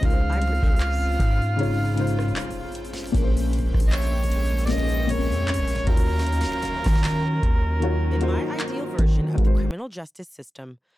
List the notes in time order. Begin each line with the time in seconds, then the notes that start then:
Already playing: C4
0.01 C#2 C#3 G#3 D#4 F4, kick, closed hi-hat
0.05 A#4 F5
0.12 C5
0.42 closed hi-hat
0.63 C#2, kick
0.80 clap, closed hi-hat
1.19 G#2, kick, closed hi-hat
1.56 C#3 G#3 D#4 F4, closed hi-hat
1.61 C#5
1.95 C#3 G#3 D#4 F4, closed hi-hat
2.00 C5
2.19 cross-stick
2.36 clap, closed hi-hat
2.75 closed hi-hat
3.12 A#1 A#2 G#3 A#3 C#4 G#4, kick, closed hi-hat
3.16 A#4
3.23 C5
3.53 closed hi-hat
3.74 A#1, kick, cross-stick
3.87 D#5
3.92 C#5, clap, closed hi-hat
4.32 closed hi-hat
4.65 A#2 A#3 D5
4.70 C#4 G#4 C#5 D#5, closed hi-hat
5.07 A#2 A#3 C4 G#4, closed hi-hat
5.11 A#4 C#5
5.16 C#4
5.31 F2
5.48 clap, closed hi-hat
5.59 A#1
5.85 D#2 D#3 F#3 A#3 F4 F#4 F5, kick, closed hi-hat
5.89 A#4 C#5
6.26 closed hi-hat
6.65 closed hi-hat
6.86 D#3, kick, cross-stick
7.04 clap, closed hi-hat
7.43 D#2 D#4, kick, closed hi-hat
7.80 D#3 A#3 F4 F#4, closed hi-hat
7.84 C#5
8.19 D#3 A#3 F4 F#4, closed hi-hat
8.23 C5
8.60 clap, closed hi-hat
8.99 D#3, kick, closed hi-hat
9.35 G#1 G#2 G#3 C4 F#4 A#4, kick, closed hi-hat
9.40 B4
9.46 C5